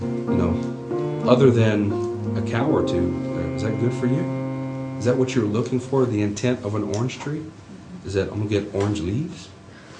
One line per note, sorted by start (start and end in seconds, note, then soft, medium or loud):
0.00 0.15 A#3 soft
0.27 0.55 C3 medium
0.27 0.64 A#3 medium
0.91 1.35 D3 medium
0.91 1.09 F4 medium
1.22 1.61 A#3 medium
1.40 2.01 G#2 medium
1.90 2.10 F4 medium
2.08 2.56 G#2 medium
2.25 2.46 A#3 soft
2.61 6.02 C3 medium
2.61 6.02 C4 soft
2.61 6.05 D#4 soft
2.69 6.09 G4 soft
2.69 6.13 C5 soft